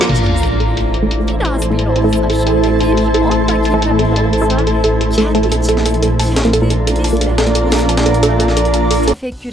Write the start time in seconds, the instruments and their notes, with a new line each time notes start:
Already playing: ambient pad D5
0.01 snare
0.09 detuned saw bass A1, synth drone A3 E4 A4, ambient pad E4, synth arpeggio sound A4, closed hi-hat, crash, sub drop
0.19 ambient pad C5
0.26 synth arpeggio sound A5, closed hi-hat
0.43 synth arpeggio sound A4, closed hi-hat
0.59 synth arpeggio sound A4, ambient pad A5, closed hi-hat
0.77 synth arpeggio sound A4, closed hi-hat
0.94 synth arpeggio sound A4, closed hi-hat
1.03 synth stab A3 E4 A4
1.11 synth arpeggio sound A5, closed hi-hat
1.19 synth stab A3 E4 A4
1.28 synth arpeggio sound A4, closed hi-hat
1.45 synth arpeggio sound A4, closed hi-hat
1.62 synth arpeggio sound A4, closed hi-hat
1.70 synth stab A3 E4 A4
1.79 synth arpeggio sound A4, closed hi-hat
1.96 synth arpeggio sound A5, closed hi-hat
2.04 synth stab A3 E4 A4
2.13 synth arpeggio sound A4, closed hi-hat
2.30 synth arpeggio sound A4, closed hi-hat
2.47 synth arpeggio sound A4, closed hi-hat
2.64 synth arpeggio sound A4, closed hi-hat
2.81 synth arpeggio sound A5, closed hi-hat
2.97 synth arpeggio sound A4, closed hi-hat
3.14 synth arpeggio sound A4, closed hi-hat
3.31 synth arpeggio sound A4, closed hi-hat
3.48 synth arpeggio sound A4, closed hi-hat
3.65 synth arpeggio sound A5, closed hi-hat
3.74 synth stab A3 E4 A4
3.82 synth arpeggio sound A4, closed hi-hat
3.91 synth stab A3 E4 A4
3.99 synth arpeggio sound A4, closed hi-hat
4.16 synth arpeggio sound A4, closed hi-hat
4.33 synth arpeggio sound A4, closed hi-hat
4.42 synth stab A3 E4 A4
4.50 synth arpeggio sound A5, closed hi-hat
4.58 closed hi-hat
4.67 synth arpeggio sound A4, closed hi-hat
4.84 synth arpeggio sound A4, closed hi-hat
5.01 synth arpeggio sound A4, closed hi-hat
5.18 synth stab A3 E4 A4, synth arpeggio sound A4, closed hi-hat
5.35 synth stab A3 E4 A4, synth arpeggio sound A5, closed hi-hat
5.43 closed hi-hat
5.52 detuned saw bass A#1, synth drone A#3 D4 F4, ambient pad F4, synth arpeggio sound A4, closed hi-hat
5.67 synth arpeggio sound A4, ambient pad D5, closed hi-hat
5.77 snare
5.86 synth arpeggio sound A4, ambient pad A#5, closed hi-hat
5.94 closed hi-hat
6.03 synth arpeggio sound A4, closed hi-hat
6.19 synth arpeggio sound A5, closed hi-hat, open hi-hat
6.36 synth arpeggio sound A4, snare, closed hi-hat
6.45 synth stab A#3 F4 A#4, closed hi-hat
6.53 synth arpeggio sound A4, closed hi-hat
6.62 synth stab A#3 F4 A#4
6.70 synth arpeggio sound A4, closed hi-hat
6.87 synth arpeggio sound A4, closed hi-hat
6.96 closed hi-hat
7.04 synth arpeggio sound A5, closed hi-hat, open hi-hat
7.13 synth stab A#3 F4 A#4
7.21 synth arpeggio sound A4, closed hi-hat
7.38 synth arpeggio sound A4, snare, closed hi-hat
7.47 synth stab A#3 F4 A#4, closed hi-hat
7.55 synth arpeggio sound A4, closed hi-hat
7.72 synth arpeggio sound A4, snare, closed hi-hat
7.81 closed hi-hat
7.89 synth arpeggio sound A5, closed hi-hat
7.97 snare, closed hi-hat
8.06 synth arpeggio sound A4, closed hi-hat
8.14 closed hi-hat
8.23 synth arpeggio sound A4, closed hi-hat
8.40 synth arpeggio sound A4, closed hi-hat
8.48 snare
8.57 synth arpeggio sound A4, closed hi-hat
8.65 closed hi-hat
8.74 synth arpeggio sound A5, closed hi-hat
8.91 synth arpeggio sound A4, closed hi-hat, open hi-hat
9.08 synth arpeggio sound A4, closed hi-hat